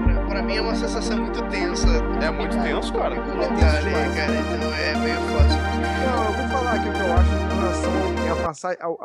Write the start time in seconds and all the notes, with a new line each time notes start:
0.06 G1 G3 A#3 D4 G4 A#4
0.17 D4
0.28 G3 D4 F4 G4 A#4
0.39 A#3
0.50 D4
0.61 G3 D4 F4 G4 A#4
0.72 A#3
0.83 D4
0.95 F4
1.06 A#3
1.17 G3 D4 G4 A#4
1.28 G3 D4 F4 G4 A#4
1.39 A#3
1.50 G3 D4 G4 A#4
1.61 G3 D4 F4 G4 A#4
1.72 A#3
1.83 G1 G3 A#3 D4 G4 A#4
1.95 D4
2.06 G3 D4 F4 G4 A#4
2.17 A#3
2.28 D4
2.39 G3 D4 F4 G4 A#4
2.50 A#3
2.61 D4
2.72 F4
2.84 A#3
2.95 G3 D4 G4 A#4
3.06 G3 D4 F4 G4 A#4
3.17 A#3
3.28 G3 D4 G4 A#4
3.39 G3 D4 F4 G4 A#4
3.50 A#3
3.61 D#2 G3 A#3 D#4 F4 A#4 G5
3.72 D#4
3.83 G3 D#4 F4 A#4
3.95 A#3 G5
4.06 F4
4.17 G3 D#4 F4 A#4
4.28 A#3 D#5
4.39 D#4
4.50 F4
4.61 A#3 D#5
4.72 G3 D#4 F4 A#4
4.83 G3 D#4 F4 A#4
4.95 A#3 F5
5.06 G3 D#4 F4 A#4
5.17 G3 D#4 F4 A#4
5.28 A#3 F5
5.39 D#2 G3 A#3 D#4 F4 A#4
5.50 D#4 G5
5.61 G3 D#4 F4 A#4
5.72 A#3
5.84 F4 G5
5.95 G3 D#4 F4 A#4
6.06 A#3
6.17 D#4 G5
6.28 F4
6.39 A#3
6.50 G3 D#4 F4 A#4 G5
6.61 G3 D#4 F4 A#4
6.72 A#3
6.83 G3 D#4 F4 A#4
6.94 G3 D#4 F4 A#4 G5
7.06 A#3
7.17 D#2 G3 A#3 D#4 G4 A#4 D#5
7.28 D#4
7.39 G3 D#4 F4 G4 A#4
7.50 A#3 D#5
7.61 F4
7.72 G3 D#4 F4 G4 A#4
7.83 A#3 C5
7.95 D#4
8.06 F4
8.17 A#3 C5
8.28 G3 D#4 G4 A#4
8.39 G3 D#4 F4 G4 A#4